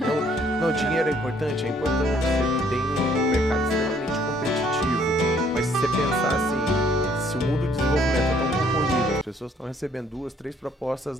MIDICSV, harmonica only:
0, 0, Header, 1, 2, 480
1, 0, Start_track
1, 0, Tempo, 370599
1, 481, Time_signature, 4, 2, 24, 8
1, 11931, End_track
2, 0, Start_track
2, 0, Title_t, "Harmonica"
2, 0, Program_c, 0, 22
2, 33, Note_on_c, 0, 76, 87
2, 241, Note_off_c, 0, 76, 0
2, 262, Note_on_c, 0, 78, 96
2, 1881, Note_off_c, 0, 78, 0
2, 2386, Note_on_c, 0, 62, 97
2, 2617, Note_off_c, 0, 62, 0
2, 2633, Note_on_c, 0, 64, 80
2, 2861, Note_off_c, 0, 64, 0
2, 2887, Note_on_c, 0, 64, 105
2, 3124, Note_on_c, 0, 67, 95
2, 3143, Note_off_c, 0, 64, 0
2, 3357, Note_off_c, 0, 67, 0
2, 3365, Note_on_c, 0, 67, 91
2, 4033, Note_off_c, 0, 67, 0
2, 4076, Note_on_c, 0, 69, 100
2, 4557, Note_on_c, 0, 66, 105
2, 4577, Note_off_c, 0, 69, 0
2, 4775, Note_off_c, 0, 66, 0
2, 4782, Note_on_c, 0, 64, 101
2, 5015, Note_off_c, 0, 64, 0
2, 5037, Note_on_c, 0, 64, 78
2, 5146, Note_off_c, 0, 64, 0
2, 5288, Note_on_c, 0, 62, 90
2, 5750, Note_on_c, 0, 64, 93
2, 5769, Note_off_c, 0, 62, 0
2, 5999, Note_on_c, 0, 66, 102
2, 6018, Note_off_c, 0, 64, 0
2, 6228, Note_on_c, 0, 67, 115
2, 6247, Note_off_c, 0, 66, 0
2, 6478, Note_on_c, 0, 69, 116
2, 6497, Note_off_c, 0, 67, 0
2, 6941, Note_off_c, 0, 69, 0
2, 6948, Note_on_c, 0, 71, 98
2, 7059, Note_off_c, 0, 71, 0
2, 7184, Note_on_c, 0, 69, 103
2, 7296, Note_off_c, 0, 69, 0
2, 7439, Note_on_c, 0, 67, 102
2, 7886, Note_off_c, 0, 67, 0
2, 7912, Note_on_c, 0, 66, 104
2, 8362, Note_off_c, 0, 66, 0
2, 8404, Note_on_c, 0, 62, 100
2, 9789, Note_off_c, 0, 62, 0
2, 10075, Note_on_c, 0, 62, 101
2, 10300, Note_off_c, 0, 62, 0
2, 10308, Note_on_c, 0, 64, 101
2, 10795, Note_on_c, 0, 67, 92
2, 10814, Note_off_c, 0, 64, 0
2, 11023, Note_off_c, 0, 67, 0
2, 11030, Note_on_c, 0, 67, 107
2, 11522, Note_off_c, 0, 67, 0
2, 11522, Note_on_c, 0, 66, 107
2, 11761, Note_on_c, 0, 69, 104
2, 11780, Note_off_c, 0, 66, 0
2, 11931, Note_off_c, 0, 69, 0
2, 11931, End_track
0, 0, End_of_file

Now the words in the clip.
Então, Não, dinheiro é importante, é importante. Você tem um, um, mercado extremamente competitivo. Mas se você pensar assim, se o mundo do desenvolvimento está tão concorrido, as pessoas estão recebendo duas, três propostas